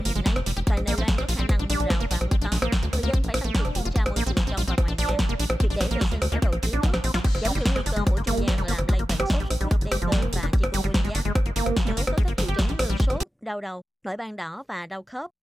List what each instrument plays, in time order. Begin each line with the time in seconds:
0.05 analog synth bass G1, acid bass A#3, open hi-hat
0.16 analog synth bass G1, acid bass G#3, closed hi-hat
0.26 acid bass A#3, kick, snare, closed hi-hat
0.36 analog synth bass F1, closed hi-hat, percussion blips
0.46 analog synth bass F1, acid bass G3, open hi-hat
0.57 analog synth bass F1, acid bass G4, closed hi-hat
0.67 acid bass A#3, kick, closed hi-hat
0.77 analog synth bass A#1, closed hi-hat, percussion blips
0.87 analog synth bass A#1, acid bass A#3, open hi-hat
0.98 analog synth bass A#1, acid bass C4, closed hi-hat
1.08 kick, snare, closed hi-hat
1.18 analog synth bass A#1, acid bass C4, closed hi-hat, percussion blips
1.29 analog synth bass A#1, acid bass F4, open hi-hat
1.39 analog synth bass A#1, acid bass C4, closed hi-hat
1.49 kick, closed hi-hat, percussion blips
1.59 analog synth bass A#1, acid bass D4, closed hi-hat
1.70 analog synth bass A#1, acid bass D4, open hi-hat
1.80 analog synth bass A#1, closed hi-hat
1.90 acid bass A3, kick, snare, closed hi-hat, percussion blips
2.00 analog synth bass F1, acid bass A#3, closed hi-hat
2.11 analog synth bass A#1, acid bass D4, open hi-hat
2.21 analog synth bass A#1, closed hi-hat, percussion blips
2.31 acid bass C4, kick, closed hi-hat
2.42 analog synth bass A#1, acid bass D4, closed hi-hat
2.52 analog synth bass A#1, snare, open hi-hat
2.62 analog synth bass A#1, acid bass A#3, closed hi-hat, percussion blips
2.72 acid bass A3, kick, snare, closed hi-hat
2.83 analog synth bass D2, acid bass A#3, closed hi-hat
2.93 analog synth bass D2, open hi-hat, percussion blips
3.03 analog synth bass D2, acid bass A#3, closed hi-hat
3.13 acid bass C4, kick, closed hi-hat
3.24 analog synth bass A#1, closed hi-hat
3.34 analog synth bass A#1, acid bass A#3, open hi-hat, percussion blips
3.44 analog synth bass A#1, acid bass A3, closed hi-hat
3.55 acid bass D4, kick, snare, closed hi-hat
3.65 analog synth bass F1, closed hi-hat, percussion blips
3.75 analog synth bass F1, acid bass A#3, open hi-hat
3.85 analog synth bass F1, acid bass F4, closed hi-hat
3.96 acid bass A#3, kick, closed hi-hat
4.06 analog synth bass A#1, closed hi-hat, percussion blips
4.16 analog synth bass A#1, acid bass A#3, open hi-hat
4.26 analog synth bass A#1, acid bass C4, closed hi-hat
4.37 kick, snare, closed hi-hat, percussion blips
4.47 analog synth bass A#1, acid bass C4, closed hi-hat
4.57 analog synth bass A#1, acid bass F4, open hi-hat
4.68 analog synth bass A#1, acid bass C4, closed hi-hat
4.78 kick, closed hi-hat, percussion blips
4.88 analog synth bass A#1, acid bass D4, closed hi-hat
4.98 analog synth bass A#1, acid bass D4, open hi-hat
5.09 analog synth bass A#1, closed hi-hat, percussion blips
5.19 acid bass A3, kick, snare, closed hi-hat
5.29 analog synth bass F1, acid bass A#3, closed hi-hat
5.39 analog synth bass A#1, acid bass D4, open hi-hat
5.50 analog synth bass A#1, closed hi-hat, percussion blips
5.60 acid bass C4, kick, closed hi-hat
5.70 analog synth bass A#1, acid bass D4, open hi-hat
5.81 analog synth bass A#1, snare, open hi-hat, percussion blips
5.91 analog synth bass A#1, acid bass A#3, closed hi-hat
6.01 acid bass A3, kick, snare, closed hi-hat
6.11 analog synth bass D2, acid bass A#3, closed hi-hat
6.22 analog synth bass D2, open hi-hat, percussion blips
6.32 analog synth bass D2, acid bass A#3, closed hi-hat
6.42 acid bass C4, kick, closed hi-hat
6.53 analog synth bass A#1, closed hi-hat, percussion blips
6.63 analog synth bass A#1, acid bass C4, open hi-hat
6.73 analog synth bass A#1, acid bass D4, closed hi-hat
6.83 acid bass A#3, kick, snare, closed hi-hat
6.94 analog synth bass A#1, snare, closed hi-hat, percussion blips
7.04 analog synth bass A#1, acid bass C4, open hi-hat
7.14 analog synth bass A#1, acid bass F4, snare, closed hi-hat
7.24 acid bass G3, kick, closed hi-hat, crash
7.35 analog synth bass G1, closed hi-hat, percussion blips
7.45 analog synth bass G1, acid bass G3, open hi-hat
7.55 analog synth bass G1, acid bass G3, closed hi-hat
7.66 kick, snare, closed hi-hat
7.76 analog synth bass G1, acid bass G#3, closed hi-hat, percussion blips
7.86 analog synth bass G1, acid bass D4, open hi-hat
7.96 analog synth bass G1, acid bass G#3, closed hi-hat
8.07 kick, closed hi-hat, percussion blips
8.17 analog synth bass G1, acid bass A#3, closed hi-hat
8.27 analog synth bass G1, acid bass A#3, open hi-hat
8.37 analog synth bass G1, closed hi-hat
8.48 acid bass F3, kick, snare, closed hi-hat, percussion blips
8.58 analog synth bass F1, acid bass G3, closed hi-hat
8.68 analog synth bass G1, acid bass A#3, open hi-hat
8.79 analog synth bass G1, closed hi-hat, percussion blips
8.89 acid bass G#3, kick, closed hi-hat
8.99 analog synth bass G1, acid bass A#3, closed hi-hat
9.09 analog synth bass G1, snare, open hi-hat
9.20 analog synth bass G1, acid bass G4, closed hi-hat, percussion blips
9.30 acid bass F3, kick, snare, closed hi-hat
9.40 analog synth bass A#1, acid bass G3, closed hi-hat
9.50 analog synth bass A#1, open hi-hat, percussion blips
9.61 analog synth bass A#1, acid bass G3, closed hi-hat
9.71 acid bass G#3, kick, closed hi-hat
9.81 analog synth bass G1, closed hi-hat
9.92 analog synth bass G1, acid bass G4, open hi-hat, percussion blips
10.02 analog synth bass G1, acid bass F3, closed hi-hat
10.12 acid bass A#3, kick, snare, closed hi-hat
10.22 analog synth bass F1, closed hi-hat, percussion blips
10.33 analog synth bass F1, acid bass G3, open hi-hat
10.43 analog synth bass F1, acid bass D4, closed hi-hat
10.53 acid bass G3, kick, closed hi-hat
10.63 analog synth bass G1, closed hi-hat, percussion blips
10.74 analog synth bass G1, acid bass G3, open hi-hat
10.84 analog synth bass G1, acid bass G3, closed hi-hat
10.94 kick, snare, closed hi-hat, percussion blips
11.05 analog synth bass G1, acid bass G#3, closed hi-hat
11.15 analog synth bass G1, acid bass D4, open hi-hat
11.25 analog synth bass G1, acid bass G#3, closed hi-hat
11.35 kick, closed hi-hat, percussion blips
11.46 analog synth bass G1, acid bass A#3, closed hi-hat
11.56 analog synth bass G1, acid bass A#3, open hi-hat
11.66 analog synth bass G1, closed hi-hat, percussion blips
11.77 acid bass F3, kick, snare, closed hi-hat
11.87 analog synth bass F1, acid bass G3, closed hi-hat
11.97 analog synth bass G1, acid bass A#3, open hi-hat
12.07 analog synth bass G1, closed hi-hat, percussion blips
12.18 acid bass G#3, kick, closed hi-hat
12.28 analog synth bass G1, acid bass A#3, closed hi-hat
12.38 analog synth bass G1, snare, open hi-hat, percussion blips
12.48 analog synth bass G1, acid bass G4, closed hi-hat
12.59 acid bass F3, kick, snare, closed hi-hat
12.69 analog synth bass A#1, acid bass G3, closed hi-hat
12.79 analog synth bass A#1, open hi-hat, percussion blips
12.90 analog synth bass A#1, acid bass G3, closed hi-hat
13.00 acid bass G#3, kick, closed hi-hat
13.10 analog synth bass G1, closed hi-hat, percussion blips